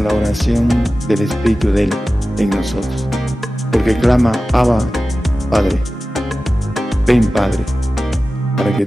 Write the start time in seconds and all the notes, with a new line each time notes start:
Already playing: F3 C4 D#4 G#4
0.09 C2 G#3 C4 D#4 F4 G#4, cross-stick, closed hi-hat, shaker
0.25 shaker
0.40 C#2 C#3 G#3 F4, kick, shaker
0.55 shaker
0.70 G#3 C4 C#4 F4 G#4, kick, closed hi-hat, shaker
0.85 muted nylon-string guitar stroke, kick, shaker
1.01 shaker
1.16 shaker
1.30 C#2 G#3 C4 C#4 F4 G#4, closed hi-hat, shaker
1.46 cross-stick, shaker
1.61 G#1 G#3 G4, kick, shaker
1.76 shaker
1.91 G#3 C4 D#4 G4, cross-stick, closed hi-hat, shaker
2.07 G#1, kick, shaker
2.22 shaker
2.37 shaker
2.51 A#1 G#3 C4 D#4 G4, cross-stick, closed hi-hat, shaker
2.67 shaker
2.82 C2 C3 G3 A#3 D#4, shaker
2.98 shaker
3.12 A#3 C4 D#4 G4, closed hi-hat, shaker
3.28 muted nylon-string guitar stroke, shaker
3.43 cross-stick, shaker
3.58 shaker
3.73 C2 A#3 C4 D#4 G4, kick, cross-stick, closed hi-hat, shaker
3.88 A#3 D#4 G4, shaker
4.04 F2 F3 C4 G#4, kick, shaker
4.19 shaker
4.33 G#3 C4 D#4 F4 G#4, cross-stick, closed hi-hat, shaker
4.49 C2, kick, shaker
4.64 shaker
4.80 shaker
4.94 C2 G#3 C4 D#4 F4 G#4, cross-stick, closed hi-hat, shaker
5.10 shaker
5.25 C#2 C#3 G#3 C4 F4, kick, shaker
5.40 shaker
5.55 G#3 C4 C#4 F4 G#4, kick, closed hi-hat, shaker
5.70 muted nylon-string guitar stroke, kick, shaker
5.85 shaker
6.01 shaker
6.15 C#2 G#3 C4 C#4 F4 G#4, closed hi-hat, shaker
6.31 cross-stick, shaker
6.46 G#1 G4, kick, shaker
6.61 shaker
6.76 G#3 C4 D#4 G4, cross-stick, closed hi-hat, shaker
6.92 G#1, kick, shaker
7.07 shaker
7.22 shaker
7.36 A#1 G#3 C4 D#4 G4, cross-stick, closed hi-hat, shaker
7.52 shaker
7.67 C2 C3 G3 A#3 D#4, shaker
7.83 shaker
7.97 A#3 C4 D#4 G4, closed hi-hat, shaker
8.12 muted nylon-string guitar stroke, kick, shaker
8.58 A#3 C4 D#4 G4
8.73 A#3 D#4 G4